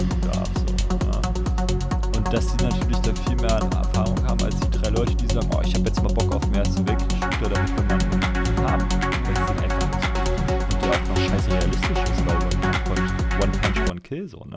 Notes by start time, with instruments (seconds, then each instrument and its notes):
Already playing: ambient pad F#3 C#4
0.00 detuned saw bass F#1, synth arpeggio sound F#3, closed hi-hat
0.11 kick, closed hi-hat
0.23 synth arpeggio sound F#3, closed hi-hat
0.33 detuned saw bass F#2, synth arpeggio sound F#3, open hi-hat
0.45 detuned saw bass F#1, closed hi-hat
0.56 synth arpeggio sound F#3, kick, closed hi-hat
0.68 synth arpeggio sound F#3, closed hi-hat
0.78 detuned saw bass F#1, open hi-hat
0.90 detuned saw bass F#1, synth arpeggio sound F#3, closed hi-hat
1.01 synth arpeggio sound F#3, kick, closed hi-hat
1.13 closed hi-hat
1.24 detuned saw bass A1, synth arpeggio sound F#3, open hi-hat
1.35 detuned saw bass A1, synth arpeggio sound F#3, closed hi-hat
1.46 kick, closed hi-hat
1.58 synth arpeggio sound F#3, closed hi-hat
1.69 detuned saw bass F#1, synth arpeggio sound F#3, open hi-hat
1.81 detuned saw bass F#1, closed hi-hat
1.91 synth arpeggio sound F#3, kick, closed hi-hat
2.03 synth arpeggio sound F#3, closed hi-hat
2.14 detuned saw bass F#1, open hi-hat
2.26 detuned saw bass F#1, synth arpeggio sound F#3, closed hi-hat
2.36 synth arpeggio sound F#3, kick, closed hi-hat
2.48 closed hi-hat
2.59 detuned saw bass F#1, synth arpeggio sound F#3, open hi-hat
2.71 detuned saw bass F#1, synth arpeggio sound F#3, closed hi-hat
2.81 kick, closed hi-hat
2.93 synth arpeggio sound F#3, closed hi-hat
3.04 detuned saw bass E1, synth arpeggio sound F#3, open hi-hat
3.16 detuned saw bass E1, closed hi-hat
3.27 synth arpeggio sound F#3, kick, closed hi-hat
3.38 synth arpeggio sound F#3, closed hi-hat
3.49 detuned saw bass F#1, open hi-hat
3.61 detuned saw bass F#1, synth arpeggio sound F#3, closed hi-hat
3.72 synth arpeggio sound F#3, kick, closed hi-hat
3.84 closed hi-hat
3.94 detuned saw bass F#2, synth arpeggio sound F#3, open hi-hat
4.06 detuned saw bass F#1, synth arpeggio sound F#3, closed hi-hat
4.17 kick, closed hi-hat
4.29 synth arpeggio sound F#3, closed hi-hat
4.39 detuned saw bass F#1, synth arpeggio sound F#3, open hi-hat
4.51 detuned saw bass F#1, closed hi-hat
4.62 synth arpeggio sound F#3, kick, closed hi-hat
4.74 synth arpeggio sound F#3, closed hi-hat
4.84 detuned saw bass A1, open hi-hat
4.96 detuned saw bass A1, synth arpeggio sound F#3, closed hi-hat
5.07 synth arpeggio sound F#3, kick, closed hi-hat
5.19 closed hi-hat
5.30 detuned saw bass F#1, synth arpeggio sound F#3, open hi-hat
5.41 detuned saw bass F#1, synth arpeggio sound F#3, closed hi-hat
5.52 kick, closed hi-hat
5.64 synth arpeggio sound F#3, closed hi-hat
5.75 detuned saw bass F#1, synth arpeggio sound F#3, open hi-hat
5.86 detuned saw bass F#1, closed hi-hat
5.97 synth arpeggio sound F#3, kick, closed hi-hat
6.09 synth arpeggio sound F#3, closed hi-hat
6.20 detuned saw bass F#2, synth arpeggio sound F#3, open hi-hat
6.32 detuned saw bass C#2, synth arpeggio sound C#4, closed hi-hat
6.42 synth arpeggio sound F#3, kick, closed hi-hat
6.54 synth arpeggio sound G3, closed hi-hat
6.65 detuned saw bass F#1, synth arpeggio sound F#3, open hi-hat
6.77 detuned saw bass F#2, synth arpeggio sound G3, closed hi-hat
6.87 synth arpeggio sound F#3, supersaw synth F#3 C#4 F#4, kick, closed hi-hat
6.99 closed hi-hat
7.10 detuned saw bass F#1, synth arpeggio sound F#3, open hi-hat
7.22 detuned saw bass F#1, synth arpeggio sound F#3, supersaw synth F#3 C#4 F#4, closed hi-hat
7.33 kick, clap, closed hi-hat
7.44 synth arpeggio sound F#3, closed hi-hat
7.55 detuned saw bass F#2, synth arpeggio sound F#3, supersaw synth F#3 C#4 F#4, open hi-hat
7.67 detuned saw bass F#1, closed hi-hat
7.78 synth arpeggio sound F#3, kick, closed hi-hat
7.90 synth arpeggio sound F#3, supersaw synth F#3 C#4 F#4, closed hi-hat
8.00 detuned saw bass F#1, open hi-hat, mid tom
8.12 detuned saw bass F#1, synth arpeggio sound F#3, closed hi-hat
8.23 synth arpeggio sound F#3, kick, clap, closed hi-hat
8.35 supersaw synth F#3 C#4 F#4, closed hi-hat
8.45 detuned saw bass A1, synth arpeggio sound F#3, open hi-hat
8.57 detuned saw bass A1, synth arpeggio sound F#3, closed hi-hat, mid tom
8.68 supersaw synth F#3 C#4 F#4, kick, closed hi-hat
8.80 synth arpeggio sound F#3, closed hi-hat
8.91 detuned saw bass F#1, synth arpeggio sound F#3, open hi-hat
9.02 detuned saw bass F#1, supersaw synth F#3 C#4 F#4, clap, closed hi-hat
9.13 synth arpeggio sound F#3, kick, clap, closed hi-hat
9.25 synth arpeggio sound F#3, closed hi-hat
9.36 detuned saw bass F#1, supersaw synth F#3 C#4 F#4, open hi-hat
9.47 detuned saw bass F#1, synth arpeggio sound F#3, closed hi-hat
9.58 synth arpeggio sound F#3, kick, closed hi-hat
9.70 supersaw synth F#3 C#4 F#4, closed hi-hat
9.81 detuned saw bass F#1, synth arpeggio sound F#3, open hi-hat, mid tom
9.93 detuned saw bass F#1, synth arpeggio sound F#3, closed hi-hat
10.03 kick, clap, closed hi-hat
10.15 synth arpeggio sound F#3, supersaw synth F#3 C#4 F#4, closed hi-hat
10.26 detuned saw bass E1, synth arpeggio sound F#3, open hi-hat
10.38 detuned saw bass E1, closed hi-hat, mid tom
10.48 synth arpeggio sound F#3, supersaw synth F#3 C#4 F#4, kick, closed hi-hat
10.60 synth arpeggio sound F#3, closed hi-hat
10.71 detuned saw bass F#1, open hi-hat
10.83 detuned saw bass F#1, synth arpeggio sound F#3, supersaw synth F#3 C#4 F#4, closed hi-hat
10.93 synth arpeggio sound F#3, kick, clap, closed hi-hat
11.05 closed hi-hat
11.16 detuned saw bass F#2, synth arpeggio sound F#3, supersaw synth F#3 C#4 F#4, open hi-hat
11.28 detuned saw bass F#1, synth arpeggio sound F#3, closed hi-hat
11.39 kick, closed hi-hat
11.50 synth arpeggio sound F#3, supersaw synth F#3 C#4 F#4, closed hi-hat
11.61 detuned saw bass F#1, synth arpeggio sound F#3, open hi-hat, mid tom
11.73 detuned saw bass F#1, closed hi-hat
11.84 synth arpeggio sound F#3, kick, clap, closed hi-hat
11.96 synth arpeggio sound F#3, supersaw synth F#3 C#4 F#4, closed hi-hat
12.06 detuned saw bass A1, open hi-hat
12.18 detuned saw bass A1, synth arpeggio sound F#3, closed hi-hat, mid tom
12.29 synth arpeggio sound F#3, supersaw synth F#3 C#4 F#4, kick, closed hi-hat
12.41 closed hi-hat
12.51 detuned saw bass F#1, synth arpeggio sound F#3, open hi-hat
12.63 detuned saw bass F#1, synth arpeggio sound F#3, supersaw synth F#3 C#4 F#4, clap, closed hi-hat, mid tom
12.74 kick, clap, closed hi-hat
12.86 synth arpeggio sound F#3, closed hi-hat
12.96 detuned saw bass F#1, supersaw synth F#3 C#4 F#4, synth arpeggio sound F#3, open hi-hat
13.08 detuned saw bass F#1, closed hi-hat
13.19 synth arpeggio sound F#3, kick, closed hi-hat
13.31 supersaw synth F#3 C#4 F#4, synth arpeggio sound F#3, closed hi-hat
13.42 detuned saw bass F#1, synth arpeggio sound F#3, open hi-hat, mid tom
13.53 detuned saw bass F#1, synth arpeggio sound G3, closed hi-hat
13.64 synth arpeggio sound F#3, kick, clap, closed hi-hat
13.76 supersaw synth F#3 C#4 F#4, synth arpeggio sound A3, closed hi-hat